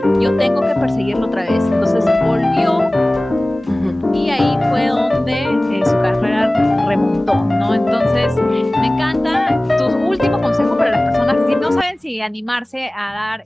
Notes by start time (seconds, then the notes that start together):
0.03 G2 G3 A#4
0.25 C5
0.38 G3 A#3 F4 D5
0.62 E5
0.76 C2
1.13 A#3 C4 E4
1.48 F2 A3 C5
1.72 D5
1.84 F3 G3 A3 E4
2.07 E5
2.21 C2 E3
2.43 G5
2.57 F3 G3 A3 E4 F5
2.79 E5
2.93 C2 C3 D5
3.16 C5
3.30 A#3 C4 D#4
3.67 F2
4.03 G3 A3 D4 D#4 F4
4.38 A#1 D3 G5
4.61 F5
4.76 A3 A#3 D4
4.96 E5
5.10 F1 D5
5.32 C5
5.45 A#4
5.49 A3 A#3 D4
5.81 D5
5.86 B1
6.21 A3 B3 D4
6.41 E5
6.55 A#1 D3 F5
6.70 G5
6.78 G#5
6.95 G#3 A#3 C4 D4
7.28 G5
7.32 A1
7.50 F5
7.68 G3 A3 C4
7.87 E5
8.00 D5
8.04 E1
8.23 C5
8.37 G3 A3 A4
8.41 C4
8.73 C2 A5
9.13 A#3 C4 D#4
9.34 G5
9.47 B1 F5
9.70 D#5
9.86 A3 B3 C#4 D#4
10.20 A#1 C5
10.36 C5
10.43 D5
10.58 A3 A#3 C4 D4
10.79 E5
10.93 F1 F5
11.14 D5
11.31 A3 A#3 C4 D4
11.52 C5
11.61 A4 A#4
11.68 F#2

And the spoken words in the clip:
Yo tengo que perseguirlo otra vez. Entonces volvió y ahí fue donde eh, su carrera remontó, ¿no? Entonces, me encanta tus últimos consejos para las personas si no saben si animarse a dar